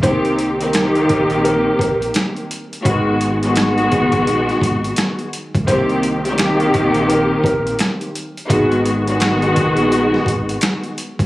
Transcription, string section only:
0.02 D#3 A#3 C4 G4
0.60 D#3 A#3 C4 G4
2.83 D#3 G#3 B3 F#4
3.43 D#3 G#3 B3 F#4
5.67 D#3 A#3 C4 G4
6.25 D#3 A#3 C4 G4
8.48 D#3 G#3 B3 F#4
9.07 D#3 G#3 B3 F#4

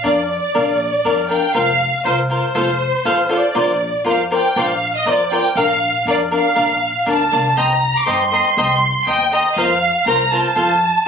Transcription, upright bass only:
0.04 F2
0.55 A#1
1.05 F2
1.55 F1
2.05 C2
2.55 F1
3.05 A1
3.56 A#1
4.05 F2
4.56 A#1
5.06 F2
5.55 A#1
6.05 F2
6.56 A#1
7.07 D2
7.33 C2
7.57 C2
8.07 G2
8.57 C2
9.07 D#2
9.56 F2
10.06 C2
10.56 F2

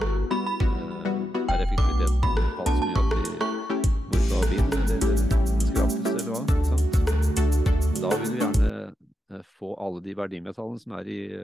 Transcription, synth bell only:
0.31 B5
0.46 B5
1.48 G5
1.78 D6
2.23 B5
2.66 A5
2.82 A5
2.96 C#6
3.41 C#6

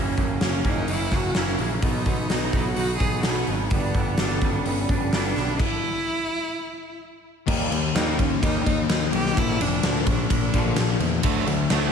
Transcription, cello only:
Already playing: C#4
0.69 D#4
0.93 E4
1.15 F#4
1.38 E4
1.82 D#4
2.50 E4
2.72 F#4
2.96 G#4
3.21 F#4
3.72 B3
4.42 C#4
5.14 D4
5.60 E4
7.94 D#4
8.19 C#4
8.43 D#4
8.66 D#4
8.90 D#4
9.13 G4
9.38 E4
9.62 D4
10.10 D4
10.31 D4
11.70 D4

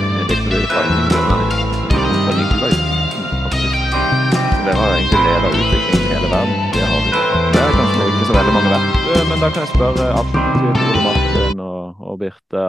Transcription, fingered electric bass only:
Already playing: G2
0.29 A1
0.90 E2
1.30 A1
1.91 C2
2.11 G2
2.72 D#2
3.32 C2
3.52 C2
4.12 C3
4.73 C2
5.13 A1
5.54 A1
5.93 G1
6.34 G2
6.74 A1
7.34 E2
7.74 G2
8.34 C2
8.55 G2
9.15 D#2
9.75 C2
9.95 C2
10.56 C3
11.16 C2

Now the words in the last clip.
elektrorefining, den, er, den har kommet fra nikkelverk, Mm. faktisk. Så dere har egentlig leda utviklingen i hele verden. Det har vi. Det er kanskje noe ikke så veldig mange vet. Eh, Men da kan jeg spørre avslutningsvis til Ole Martin og, og Birte.